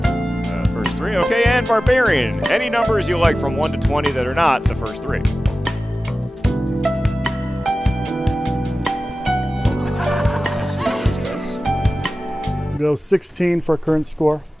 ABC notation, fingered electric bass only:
X:1
M:4/4
L:1/16
Q:"Swing 16ths" 1/4=75
K:C
V:1 name="Fingered electric bass" clef=bass
_B,,,6 z A,,, z2 A,,,2 z2 G,,,2 | F,,,6 z E,,, z E,,, F,,, G,,, A,,,2 B,,, z | C,,6 z B,,, z2 B,,,2 z2 C,,2 | G,,,6 z ^F,,, z2 F,,,2 z2 G,,,2 |]